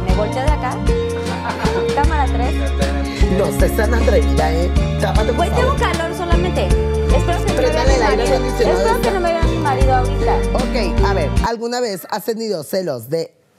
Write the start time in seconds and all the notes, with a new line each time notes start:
Already playing: A#4 D5 F5 C6
0.08 A#1 F3 C4 D4 A#4, kick
0.32 shaker
0.47 kick, shaker
0.71 shaker
0.86 F2 F3 C4 D4 A#4, kick, shaker
1.10 shaker
1.25 F3 C4 D4 A#4 C5, snare, tambourine
1.49 snare
1.64 D2 F3 C4 D4 A#4, snare
1.89 snare
2.04 C#2 C#3 G#3 C#4 F4 G#4 F5 C#6, kick, shaker
2.27 shaker
2.42 G#3 C#4 F4 G#4
2.67 shaker
2.82 snare, tambourine, shaker
3.05 shaker
3.20 C2 G#3 C#4 F4 G#4, kick
3.44 shaker
3.60 C#2 F4, kick, shaker
3.84 shaker
3.98 G#3 C#4 F4 G#4 C#5
4.22 shaker
4.37 G#3 C#4 F4 G#4 F5, snare, tambourine, shaker
4.62 shaker
4.75 D#2 G#3 F4 G#4 D5, kick, shaker
5.00 shaker
5.15 D2 D3 F3 D4 F4 A4 D5 D6, kick, shaker
5.38 shaker
5.53 F3 D4 F4 A4
5.77 D2, shaker
5.93 snare, tambourine, shaker
6.17 shaker
6.31 D2 F3 D4 F4 A4 C5, kick
6.55 shaker
6.70 A4, kick, shaker
6.94 shaker
7.08 A1 F3 D4 F4 A4 C5, kick, shaker
7.32 shaker
7.47 F3 D4 F4 A4 D5, snare, tambourine, shaker
7.72 shaker
7.86 G1 G3 A#3 D4 G4 A#4 C5 D5 G5, kick
8.10 shaker
8.24 G2 D3 G3 A#3 D4 G4, shaker
8.49 shaker
8.63 G3 A#3 D4 G4 A#4
8.88 shaker
9.03 D5, snare, tambourine, shaker
9.27 shaker
9.41 A#1 G3 A#3 D4 G4 C5 F5, kick
9.66 shaker
9.81 G1, kick, shaker
10.05 shaker
10.19 G3 A#3 D4 G4 A#4
10.43 shaker
10.58 G3 A#3 D4 G4 D5, snare, tambourine, shaker
10.83 shaker
10.97 A#1 G3 A#3 D4 G4, kick
11.21 shaker
11.36 D#2 D#3 F3 A#3 D#4 G4 G5 D#6, kick, shaker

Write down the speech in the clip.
¿Me volteo de acá? Cámara 3. No, estás tan atrevida, ¿eh? Tápate, por Güey, tengo favor. calor solamente. Espero que no me Préndale vea mi el aire marido. acondicionado, Espero que no me vea mi marido ahorita. Ok, a ver, ¿alguna vez has tenido celos de